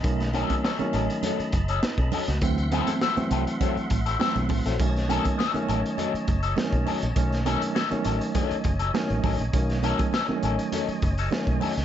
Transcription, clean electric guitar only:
X:1
M:4/4
L:1/16
Q:1/4=101
K:Bmix
V:1 name="Clean electric guitar"
z2 [F,CDA] z [F,CDA] z [F,CDA] z [F,CDA] z2 [F,CDA] z2 [F,CDA] z | z2 [F,=CEA] z [F,CEA] z [F,CEA] z [F,CEA] z2 [F,CEA] [F,CEA] z2 [F,CEA] | z2 [F,CDA] z [F,CDA] z [F,CDA] z [F,CDA] z2 [F,CDA] z2 [F,CDA] z | z2 [F,CDA] z [F,CDA] z [F,CDA] z [F,CDA] z2 [F,CDA] z2 [F,CDA] z |
z2 [F,CDA] z [F,CDA] z [F,CDA] z [F,CDA] z2 [F,CDA] z2 [F,CDA] z |]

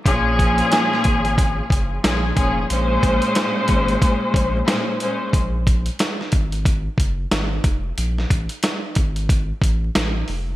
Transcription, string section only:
X:1
M:4/4
L:1/16
Q:"Swing 16ths" 1/4=91
K:Fphr
V:1 name="String section"
[B,,F,DA]8- [B,,F,DA]3 z [B,,F,DA]2 [B,,F,DA]2 | [B,,A,Dc]8- [B,,A,Dc]3 z [B,,A,Dc]2 [B,,A,Dc]2 | z16 | z16 |]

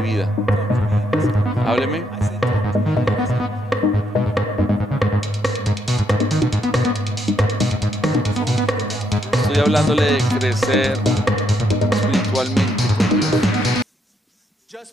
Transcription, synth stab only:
X:1
M:4/4
L:1/16
Q:1/4=139
K:G#m
V:1 name="Synth stab"
z3 [G,B,D] z2 [G,B,D] z3 [G,B,D] [G,B,D]4- [G,B,D]- | [G,B,D]8- [G,B,D] [G,B,D] z [G,B,D] z4 | z3 [G,B,D] z2 [G,B,D] z3 [G,B,D] [G,B,D]4- [G,B,D] | z8 z [G,B,D] z [G,B,D] z4 |
z3 [G,B,D] z2 [G,B,D] z3 [G,B,D] [G,B,D]4- [G,B,D]- | [G,B,D]8- [G,B,D] [G,B,D] z [G,B,D] z4 | z3 [G,B,D] z2 [G,B,D] z4 z [G,B,D] [G,B,D] z2 | z8 z [G,B,D] z [G,B,D] z4 |]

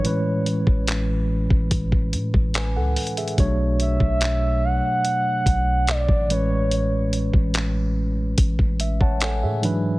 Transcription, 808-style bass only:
X:1
M:4/4
L:1/16
Q:1/4=72
K:A
V:1 name="808-style bass" clef=bass
z3 A,,,4 A,,,3 A,, A,,,2 C,, z2 | B,,,3 B,,,4 z3 B,,,3 A,,,3- | A,,,3 A,,,4- A,,, A,,, A,,,2 A,,,2 A,, z2 |]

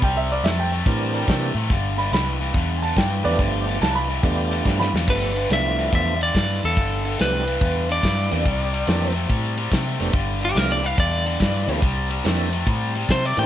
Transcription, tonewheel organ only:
X:1
M:4/4
L:1/8
Q:"Swing" 1/4=142
K:Gmix
V:1 name="Tonewheel organ"
z4 [E,CDG_B]2 [E,_B,CDG] z | z6 z [F,A,B,DG]- | [F,A,B,DG]2 z2 [A,B,DFG]2 [F,A,B,DG] z | [F,A,B,DG] z [F,A,B,DF]3 z3 |
z2 [F,A,B,DG] z4 [E,_B,CDG] | z2 [E,_B,CDG] z4 [F,A,=B,DG] | z2 [F,A,B,DG] z4 [E,_B,CDG] | z2 [E,_B,CDG] z4 [E,B,CDG] |]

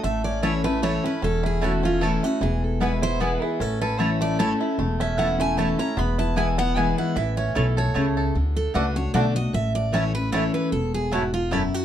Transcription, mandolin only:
X:1
M:3/4
L:1/8
Q:"Swing" 1/4=152
K:A
V:1 name="Mandolin"
z2 [A,Eca] z [A,Eca] z | z2 [A,Eca] z [A,Eca] z | z2 [B,EBg] z [B,EBg] z | z2 [A,Eca] z [A,Eca] z |
z2 [A,Eca] z [A,Eca] z | z2 [B,EBg] z [B,EBg] z | z2 [A,Eca] z [A,Eca] z | z2 [A,Fdf] z [A,Fdf] z |
z2 [A,Eca] z [A,Eca] z | z2 [A,Eca] z [A,Eca] z |]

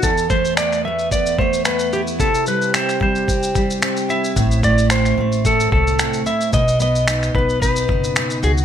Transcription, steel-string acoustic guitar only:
X:1
M:4/4
L:1/8
Q:"Swing 16ths" 1/4=111
K:Am
V:1 name="Steel-string acoustic guitar"
E,, A, B, A, B, A, B, E | C, G, C G, C G, C E | A,, A, C A, C A, C E | B,, B, ^D B, D B, D ^F |]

